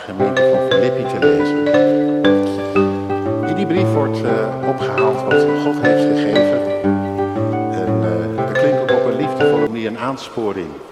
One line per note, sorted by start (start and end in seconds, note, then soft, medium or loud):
0.20 0.70 C3 medium
0.20 0.54 G4 medium
0.37 0.72 C5 medium
0.54 1.95 G4 medium
0.71 1.27 C3 medium
0.71 1.24 B4 medium
1.04 1.45 C4 medium
1.22 1.72 D3 medium
1.22 1.67 A4 medium
1.39 2.62 B4 medium
1.66 1.73 D5 medium
1.73 2.29 D3 medium
1.73 2.26 C5 medium
2.24 2.74 G2 medium
2.24 2.72 B4 medium
2.24 2.57 D5 medium
2.58 3.69 D5 medium
2.75 3.31 G2 medium
2.75 3.74 G4 medium
3.09 3.49 G4 medium
3.26 3.75 A2 medium
3.43 4.34 F#5 medium
3.77 4.33 A2 medium
3.94 5.26 A4 medium
4.28 4.79 C3 medium
4.28 4.62 G4 medium
4.63 6.04 G4 medium
4.80 5.36 C3 medium
4.98 5.32 G4 medium
5.14 5.54 C4 medium
5.31 5.82 D3 medium
5.31 5.83 A4 medium
5.48 6.71 B4 medium
5.83 6.38 D3 medium
5.83 6.36 C5 medium
5.99 7.67 D4 medium
6.33 6.83 G2 medium
6.33 6.67 D5 medium
6.33 7.67 D5 medium
6.67 7.78 D5 medium
6.84 7.40 G2 medium
7.18 7.59 G4 medium
7.36 7.86 A2 medium
7.53 8.44 F#5 medium
7.87 8.42 A2 medium
8.04 9.35 A4 medium
8.38 8.88 C3 medium
8.38 8.72 G4 medium
8.55 8.90 C5 medium
8.72 9.67 G4 medium
8.89 9.45 C3 medium
8.89 9.36 B4 medium
9.23 9.63 C4 medium
9.40 9.67 D3 medium
9.40 9.67 A4 medium
9.57 9.67 B4 medium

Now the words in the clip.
gemeente van Filippi te lezen. In die brief wordt uh, opgehaald wat God heeft gegeven. En uh, daar klinkt ook op een liefdevolle manier een aansporing